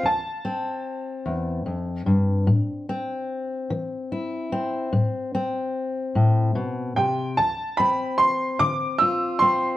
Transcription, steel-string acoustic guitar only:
\new Staff \with { instrumentName = "Steel-string acoustic guitar" } { \clef bass \time 6/8 \key d \dorian \tempo 4. = 49 << { r8 c'2~ c'8 | r8 c'4. e'8 c'8 | r8 c'2~ c'8 | r8 c'4. f'8 c'8 | } \\ { d,4 r8 e,8 f,8 g,8 | a,4 r8 e4 r8 | a,4 r8 a,8 b,8 c8 | d,4 r8 d4 r8 | } >> }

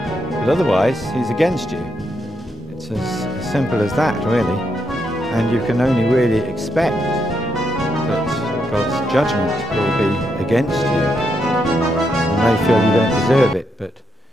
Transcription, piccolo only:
\new Staff \with { instrumentName = "Piccolo" } { \time 2/4 \key gis \minor \tempo 4 = 124 fis''8 gis''8 ais''8 g''8 | gis''2~ | gis''4 r4 | fis''4 gis''8 ais''8 |
\tuplet 3/2 { b''8 cis'''8 dis'''8 b''8 ais''8 b''8 } | \tuplet 3/2 { cis'''8 b''8 ais''8 } gis''8 fis''8 | e''4. r8 | gis''4 ais''8 b''8 |
\tuplet 3/2 { cis'''8 dis'''8 e'''8 cis'''8 b''8 cis'''8 } | \tuplet 3/2 { dis'''8 cis'''8 bis''8 } gis''8 fis''8 | e''4. r8 | \key cis \minor gis''4 a''8 b''8 |
\tuplet 3/2 { cis'''8 dis'''8 e'''8 } cis'''8 b''8 | a''4 b''8 cis'''8 | }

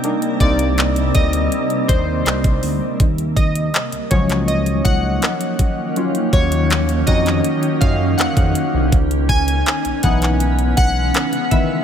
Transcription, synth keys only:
\new Staff \with { instrumentName = "Synth keys" } { \time 4/4 \key dis \phrygian \tempo 4 = 81 << { r8 d''4 ees''4 c''8 c''8. r16 | r8 dis''4 cis''8 dis''8 fis''4 r8 | r8 cis''4 dis''4 eis''8 fis''8. r16 | r8 gis''4 fis''8 r8 fis''4 e''8 | } \\ { <bes d' ees'>8 <bes c' ees'>2.~ <bes c' ees'>8 | r4. <eis fis cis'>2~ <eis fis cis'>8 | <fis cis' eis'>8 r4 <cis' dis' fis'>2~ <cis' dis' fis'>8 | r4. <e b dis'>4. r8 <dis e b>8 | } >> }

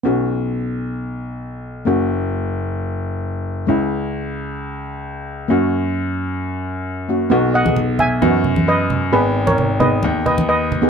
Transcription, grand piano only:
\new Staff \with { instrumentName = "Grand piano" } { \clef bass \time 4/4 \key b \major \tempo 4 = 132 b,,1 | fis,,1 | cis,1 | fis,1 |
b,,2 fis,2 | gis,,2 dis,2 | }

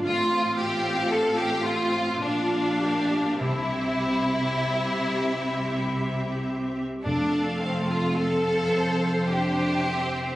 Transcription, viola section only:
\new Staff \with { instrumentName = "Viola section" } { \time 3/4 \key f \major \tempo 4 = 53 << { f'2 f'8 g'8 | g'2. | a'4 a'8 c''4. | } \\ { c'2 d'4 | c'2. | a4 c'4 d'8 c'8 | } >> }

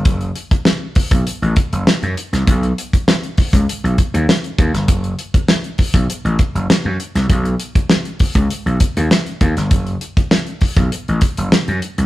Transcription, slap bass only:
\new Staff \with { instrumentName = "Slap bass" } { \clef bass \time 4/4 \key b \mixolydian \tempo 4 = 100 fis,,8 r4 r16 b,,16 r16 a,,16 r16 fis,,16 r16 fis,16 r16 bis,,16 | b,,8 r4 r16 cis,16 r16 b,,16 r16 dis,16 r8 dis,16 g,,16 | fis,,8 r4 r16 b,,16 r16 a,,16 r16 fis,,16 r16 fis,16 r16 bis,,16 | b,,8 r4 r16 cis,16 r16 b,,16 r16 dis,16 r8 dis,16 g,,16 |
fis,,8 r4 r16 b,,16 r16 a,,16 r16 fis,,16 r16 fis,16 r16 bis,,16 | }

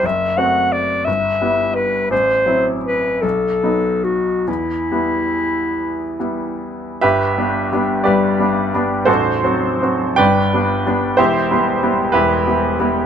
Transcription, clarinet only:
\new Staff \with { instrumentName = "Clarinet" } { \time 6/8 \key e \minor \tempo 4. = 58 e''8 fis''8 d''8 e''4 b'8 | c''4 b'8 a'4 fis'8 | e'2~ e'8 r8 | \key g \major r2. |
r2. | r2. | }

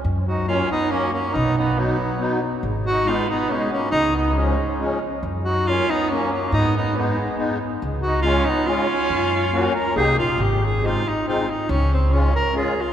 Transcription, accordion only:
\new Staff \with { instrumentName = "Accordion" } { \time 3/4 \key fis \major \tempo 4 = 139 r4 <fis ais cis'>8 r8 <fis ais cis'>8 r8 | r4 <fis b dis'>8 r8 <fis b dis'>8 r8 | r4 <gis b dis'>8 r8 <gis b dis'>8 r8 | r4 <eis gis cis'>8 r8 <eis gis cis'>8 r8 |
r4 <fis ais cis'>8 r8 <fis ais cis'>8 r8 | r4 <gis b dis'>8 r8 <gis b dis'>8 r8 | r4 <gis cis' eis'>8 r8 <gis cis' eis'>8 r8 | r4 <ais cis' fis'>8 r8 <ais dis' g'>8 r8 |
\key aes \major r4 <aes c' ees'>8 r8 <aes c' ees'>8 r8 | r4 <aes des' f'>8 r8 <aes des' f'>8 r8 | }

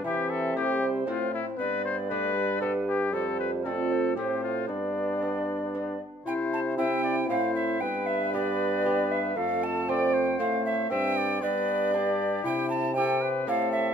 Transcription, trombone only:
\new Staff \with { instrumentName = "Trombone" } { \clef bass \time 3/4 \key c \major \tempo 4 = 116 c2 a,4 | g,2. | f,2 a,4 | g,2~ g,8 r8 |
c2 a,4 | g,2. | f,2 a,4 | g,4 g,2 |
c2 a,4 | }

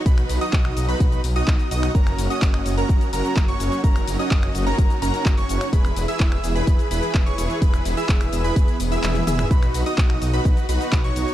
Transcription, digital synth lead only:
\new Staff \with { instrumentName = "Digital synth lead" } { \time 4/4 \key b \major \tempo 4 = 127 b''8. dis'''4 b''8. r16 dis'''8. dis'''8 | ais''8. dis'''4 ais''8. ais''8. cis'''8. | ais''8. dis'''4 ais''8. ais''8. cis'''8. | b''8. e'''4 b''8. b''8. cis'''8. |
b''8. e'''4 b''8. r16 e'''8. e'''8 | b''8. dis'''4 b''8. b''8. cis'''8. | }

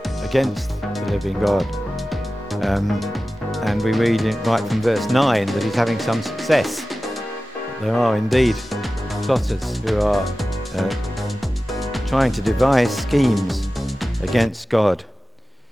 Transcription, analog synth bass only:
\new Staff \with { instrumentName = "Analog synth bass" } { \clef bass \time 4/4 \key gis \minor \tempo 4 = 116 gis,,8 r16 gis,16 r16 gis,,16 gis,8 gis,,8 b,,8 gis,,8 fis,,8 | gis,,8 r16 gis,16 r16 gis,,16 gis,8 gis,,8 gis,,8 fis,,8 fis,,8 | gis,,8 r16 gis,16 r16 gis,,16 gis,8 g,8 cis,8 ais,,8 g,,8 | gis,,8 r16 gis,16 r16 gis,,16 gis,8 r2 |
gis,,8 r16 gis,16 r16 gis,,16 gis,8 gis,,8 b,,8 gis,,8 fis,,8 | gis,,8 r16 gis,16 r16 gis,,16 gis,8 gis,,8 gis,,8 fis,,8 fis,,8 | gis,,8 r16 gis,16 r16 gis,,16 gis,8 g,8 cis,8 ais,,8 g,,8 | }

